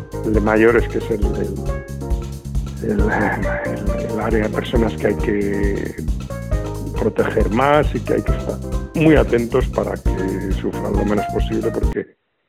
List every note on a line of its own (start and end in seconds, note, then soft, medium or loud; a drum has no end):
0.12 0.60 G#1 medium
0.12 0.66 D#4 medium
0.12 0.66 G#4 medium
0.12 0.36 A#4 medium
0.12 0.66 C5 medium
0.12 closed hi-hat medium
0.24 closed hi-hat medium
0.34 0.58 C5 medium
0.34 kick loud
0.34 closed hi-hat medium
0.46 cross-stick medium
0.56 0.80 A#4 medium
0.56 closed hi-hat medium
0.68 1.14 G#1 medium
0.68 closed hi-hat medium
0.78 1.02 G#4 medium
0.78 kick medium
0.78 closed hi-hat medium
0.90 cross-stick medium
1.00 1.24 A#4 medium
1.00 closed hi-hat medium
1.11 closed hi-hat medium
1.22 1.78 C#2 loud
1.22 1.43 C#4 medium
1.22 1.43 F4 medium
1.22 1.43 G#4 medium
1.22 1.69 G#4 medium
1.22 kick loud
1.22 closed hi-hat medium
1.34 cross-stick medium
1.44 closed hi-hat medium
1.56 1.83 C#4 medium
1.56 1.83 F4 medium
1.56 1.83 G4 medium
1.56 closed hi-hat medium
1.66 2.09 C#5 medium
1.66 kick medium
1.66 cross-stick medium
1.66 closed hi-hat medium
1.88 2.36 C#2 medium
1.88 closed hi-hat medium
2.01 2.53 C#4 medium
2.01 2.53 F4 medium
2.01 2.53 A#4 medium
2.01 closed hi-hat medium
2.10 kick loud
2.10 closed hi-hat medium
2.22 cross-stick medium
2.32 closed hi-hat medium
2.45 2.90 C#2 medium
2.45 closed hi-hat medium
2.55 kick medium
2.55 closed hi-hat medium
2.67 cross-stick medium
2.77 closed hi-hat medium
2.89 closed hi-hat medium
2.99 3.54 A#1 loud
2.99 3.06 D4 medium
2.99 3.06 F4 medium
2.99 3.22 A#4 loud
2.99 3.06 A#4 medium
2.99 kick loud
2.99 closed hi-hat medium
3.11 3.43 D4 medium
3.11 3.43 F4 medium
3.11 3.43 A#4 medium
3.11 cross-stick medium
3.21 3.44 C5 loud
3.21 closed hi-hat medium
3.32 closed hi-hat medium
3.42 3.67 D5 loud
3.42 kick medium
3.42 cross-stick medium
3.42 closed hi-hat medium
3.65 4.12 A#1 medium
3.65 4.19 D4 medium
3.65 4.19 F4 medium
3.65 3.88 C5 medium
3.65 4.19 C5 medium
3.65 closed hi-hat medium
3.76 closed hi-hat medium
3.86 4.11 D5 loud
3.86 kick loud
3.86 closed hi-hat medium
3.98 cross-stick medium
4.09 4.33 A#4 medium
4.09 closed hi-hat medium
4.21 4.67 A#1 medium
4.21 closed hi-hat medium
4.30 4.54 G#4 medium
4.30 kick medium
4.30 closed hi-hat medium
4.43 cross-stick medium
4.53 4.77 C5 medium
4.53 closed hi-hat medium
4.65 closed hi-hat medium
4.74 5.31 D#2 loud
4.74 4.95 D#4 medium
4.74 4.95 G4 medium
4.74 4.95 A#4 medium
4.74 5.19 A#4 medium
4.74 kick loud
4.74 closed hi-hat medium
4.87 cross-stick medium
4.98 closed hi-hat medium
5.09 5.35 D#4 medium
5.09 5.36 G4 medium
5.09 5.35 A#4 medium
5.09 closed hi-hat medium
5.19 5.61 A#4 medium
5.19 kick medium
5.19 cross-stick medium
5.19 closed hi-hat medium
5.41 5.88 D#2 medium
5.41 closed hi-hat medium
5.53 6.06 D#4 medium
5.53 6.06 G4 medium
5.53 6.06 A#4 medium
5.53 closed hi-hat medium
5.63 kick loud
5.63 closed hi-hat medium
5.75 cross-stick medium
5.85 closed hi-hat medium
5.98 6.06 D#2 medium
5.98 closed hi-hat medium
6.08 6.28 C2 medium
6.08 kick medium
6.08 closed hi-hat medium
6.20 cross-stick medium
6.30 6.50 A#1 medium
6.30 6.53 C#5 medium
6.30 closed hi-hat medium
6.42 closed hi-hat medium
6.51 7.08 G#1 loud
6.51 6.60 D#4 medium
6.51 6.59 G#4 medium
6.51 6.60 C5 medium
6.51 6.97 D#5 loud
6.51 kick loud
6.51 closed hi-hat medium
6.64 6.97 D#4 medium
6.64 6.96 G#4 medium
6.64 6.96 A#4 medium
6.64 cross-stick medium
6.74 closed hi-hat medium
6.86 closed hi-hat medium
6.94 7.41 A#4 medium
6.94 kick medium
6.94 cross-stick medium
6.94 closed hi-hat medium
7.18 7.66 G#1 medium
7.18 7.72 D#4 medium
7.18 7.72 G#4 medium
7.18 7.72 C5 medium
7.18 closed hi-hat medium
7.30 closed hi-hat medium
7.39 7.81 C5 medium
7.39 kick loud
7.39 closed hi-hat medium
7.52 cross-stick medium
7.61 closed hi-hat medium
7.73 8.20 G#1 medium
7.73 closed hi-hat medium
7.83 kick medium
7.83 closed hi-hat medium
7.95 cross-stick medium
8.06 8.30 D#5 loud
8.06 closed hi-hat medium
8.18 closed hi-hat medium
8.27 8.84 C2 loud
8.27 8.50 E4 medium
8.27 8.50 G4 medium
8.27 8.50 C5 medium
8.27 8.74 E5 loud
8.27 kick loud
8.27 closed hi-hat medium
8.39 cross-stick medium
8.49 closed hi-hat medium
8.62 8.90 E4 medium
8.62 8.90 G4 medium
8.62 8.90 C5 medium
8.62 closed hi-hat medium
8.72 9.80 C5 medium
8.72 kick medium
8.72 cross-stick medium
8.72 closed hi-hat medium
8.95 9.42 C2 medium
8.95 closed hi-hat medium
9.06 9.60 E4 medium
9.06 9.60 G4 medium
9.06 9.60 C5 medium
9.06 closed hi-hat medium
9.16 kick loud
9.16 closed hi-hat medium
9.28 cross-stick medium
9.38 closed hi-hat medium
9.50 9.97 C2 medium
9.50 closed hi-hat medium
9.60 kick medium
9.60 closed hi-hat medium
9.73 cross-stick medium
9.83 closed hi-hat medium
9.96 closed hi-hat medium
10.05 10.61 A#1 loud
10.05 10.13 D4 medium
10.05 10.13 F4 medium
10.05 10.13 A#4 medium
10.05 kick loud
10.05 closed hi-hat medium
10.18 10.50 D4 medium
10.18 10.50 F4 medium
10.18 10.50 A#4 medium
10.18 cross-stick medium
10.28 closed hi-hat medium
10.41 closed hi-hat medium
10.50 kick medium
10.50 cross-stick medium
10.50 closed hi-hat medium
10.73 11.19 A#1 medium
10.73 11.27 D4 medium
10.73 11.27 F4 medium
10.73 11.27 A#4 loud
10.73 closed hi-hat medium
10.85 closed hi-hat medium
10.94 11.19 G#5 loud
10.94 kick loud
10.94 closed hi-hat medium
11.07 cross-stick medium
11.17 11.63 F5 loud
11.17 closed hi-hat medium
11.29 11.74 A#1 medium
11.29 closed hi-hat medium
11.39 kick medium
11.39 closed hi-hat medium
11.52 cross-stick medium
11.61 11.93 D#5 loud
11.61 closed hi-hat medium
11.74 closed hi-hat medium
11.83 11.93 D#2 loud
11.83 11.93 D#4 medium
11.83 11.93 G#4 medium
11.83 11.93 A#4 medium
11.83 kick loud
11.83 closed hi-hat medium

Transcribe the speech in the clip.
el de mayores que es el, el, el, área de personas que hay que proteger más y que hay que estar muy atentos para que sufran lo menos posible porque